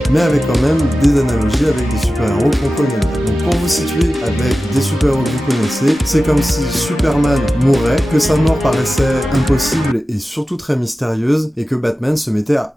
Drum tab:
HH |xxxxxxxxxxxxxxxx|xxxxxxxxxxxxxxxx|xxxxxxxxxxxxxxxx|xxxxxxxxxxxxxxxx|
SD |-o--o-------o---|----o-------o---|-o--o-----o-oo-o|o--o--o-o-----o-|
CG |----------------|----------------|----------------|-o-o---------o--|
BD |o---o---o---o---|o---o---oo--o---|o---o---o-------|o---o---oo--o---|

HH |xxxxxxxxxxxxxxxx|
SD |o-----o-o--o--o-|
CG |-o-o-------o----|
BD |o---o---o---o---|